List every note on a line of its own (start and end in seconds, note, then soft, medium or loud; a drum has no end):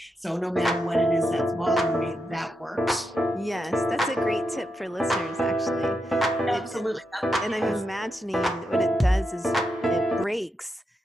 0.56 0.92 E4 medium
0.56 0.92 F4 medium
0.56 0.92 A4 medium
0.56 0.92 D5 medium
0.67 clap loud
0.95 1.20 E4 medium
0.95 1.20 F4 medium
0.95 1.20 A4 medium
0.95 1.20 E5 loud
1.22 1.37 E4 medium
1.22 1.36 F4 medium
1.22 1.37 A4 medium
1.22 1.37 D5 medium
1.39 1.46 E4 medium
1.39 1.46 F4 medium
1.39 1.46 A4 medium
1.39 1.46 D5 medium
1.66 1.90 E4 medium
1.66 1.90 F4 medium
1.66 1.90 A4 medium
1.66 1.90 E5 loud
1.78 clap loud
1.94 2.06 E4 medium
1.94 2.06 F4 medium
1.94 2.06 A4 medium
1.94 2.06 D5 medium
2.77 2.85 E4 medium
2.77 2.85 F4 medium
2.77 2.85 A4 medium
2.77 2.85 D5 medium
2.89 clap loud
3.17 3.27 E4 medium
3.17 3.27 F4 medium
3.17 3.27 A4 medium
3.17 3.27 D5 medium
3.73 3.89 E4 medium
3.73 3.89 F4 medium
3.73 3.89 A4 medium
3.73 3.89 D5 loud
4.00 clap loud
4.17 4.55 E4 medium
4.17 4.55 F4 medium
4.17 4.55 A4 medium
4.17 4.55 D5 medium
5.00 5.36 E4 medium
5.00 5.36 G4 medium
5.00 5.36 B4 medium
5.00 5.36 D5 medium
5.11 clap loud
5.39 5.64 E4 medium
5.39 5.64 G4 medium
5.39 5.64 B4 medium
5.39 5.64 E5 loud
5.67 5.81 E4 medium
5.67 5.81 G4 medium
5.67 5.81 B4 medium
5.67 5.81 D5 medium
5.83 5.90 E4 medium
5.83 5.90 G4 medium
5.83 5.90 B4 medium
5.83 5.90 D5 medium
6.11 6.35 E4 medium
6.11 6.35 G4 medium
6.11 6.35 B4 medium
6.11 6.35 E5 loud
6.22 clap loud
6.39 6.50 E4 medium
6.39 6.50 G4 medium
6.39 6.50 B4 medium
6.39 6.50 D5 medium
7.23 7.30 E4 medium
7.23 7.30 G4 medium
7.23 7.30 B4 medium
7.23 7.30 D5 medium
7.34 clap loud
7.62 7.72 E4 medium
7.62 7.72 G4 medium
7.62 7.72 B4 medium
7.62 7.72 D5 medium
8.34 8.41 E4 medium
8.34 8.41 G4 medium
8.34 8.41 B4 medium
8.34 8.41 D5 medium
8.45 clap loud
8.73 9.41 E4 medium
8.73 9.41 F4 medium
8.73 9.41 A4 medium
8.73 9.41 E5 medium
9.00 kick loud
9.45 9.81 E4 medium
9.45 9.81 F4 medium
9.45 9.81 A4 medium
9.45 9.81 D5 medium
9.56 clap loud
9.84 10.09 E4 medium
9.84 10.09 F4 medium
9.84 10.09 A4 medium
9.84 10.09 E5 loud
10.11 10.24 E4 medium
10.11 10.24 F4 medium
10.11 10.24 A4 medium
10.11 10.24 D5 medium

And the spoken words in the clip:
So no matter what it is that's bothering me, that works. Yes, that's a great tip for listeners. Actually, Absolutely. It, and yes. I'm imagining what it does is it breaks